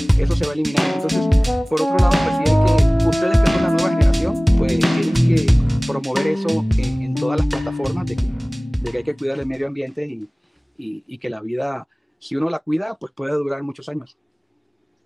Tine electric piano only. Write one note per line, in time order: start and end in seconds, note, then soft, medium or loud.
1.10 1.37 E3 medium
1.10 1.37 G#3 medium
1.10 1.37 B3 medium
1.10 1.37 C#4 medium
2.11 2.38 E3 medium
2.11 2.38 G#3 soft
2.11 2.38 B3 medium
2.11 2.38 C#4 medium
3.46 4.42 E3 medium
3.46 4.42 G#3 medium
3.46 4.43 B3 medium
3.46 4.43 C#4 medium
4.47 5.43 E3 medium
4.47 5.44 G#3 medium
4.47 5.44 B3 medium
4.47 5.44 E4 medium
5.48 5.97 D3 medium
5.48 5.97 A3 soft
5.48 5.98 C4 medium
6.15 6.50 G3 medium
6.15 6.48 G4 medium
6.49 6.82 A2 medium
6.49 6.81 A3 medium
6.82 7.16 C3 medium
6.82 7.14 C4 medium
7.15 7.81 D3 medium
7.15 7.86 D4 medium
7.83 8.16 C3 medium
7.83 8.18 C4 medium
8.17 10.17 A#2 medium
8.17 9.16 D3 medium
8.17 9.16 A3 soft
8.17 10.16 A#3 medium
8.17 9.16 C4 medium